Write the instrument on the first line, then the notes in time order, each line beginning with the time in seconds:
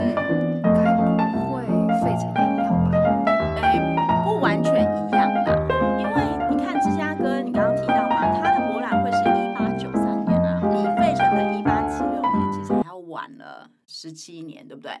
grand piano
Already playing: G1 D5
0.17 D5
0.29 E3 B3 C4 D4
0.64 F2 A3 D#5
0.85 F5
0.98 F3 A3 C#4 D#4
1.19 A5
1.33 C2
1.68 F3 A3 C#4 D#4
1.89 F5
2.01 A#1 A#2
2.36 G#3 A#3 C#4 G5
2.58 F5
2.70 F1 F2
2.93 D#5
3.05 G#3 A#3 C#4 F5
3.27 E5
3.40 D#2
3.63 G5
3.73 E3 G3 C#4 D#4
3.97 A#5
4.08 A#1 A#5
4.42 E3 G3 C#4 D#4
4.65 D#5
4.77 G#2
5.12 G#3 C4 F4 G5
5.35 F5
5.47 D#2 D#3 D#5
5.70 C5
5.80 G#3 C4 F4
6.04 D5
6.15 D2 D3
6.40 F5
6.49 C4 D4 F4
6.75 G5
6.84 G2
7.19 G3 B3 F4
7.54 C2 D#5
7.88 A#3 C4 D#4 G5
8.11 A#5
8.22 G1 G#5
8.45 G5
8.57 A#3 C4 D#4
8.92 G2 F5
9.12 F5
9.26 G3 A#3 F4 G5
9.59 C2
9.94 G#3 A#3 C4 E4
10.27 F2 D#5
10.62 G#3 D#4 F4 G4
10.84 F5
10.97 C2 F5
11.20 G5
11.31 G#3 D#4 F4 G4
11.65 D2 D3 G#5
12.00 C4 D4 F4
12.24 B5
12.33 G2
12.69 G#3 B3 F4 G4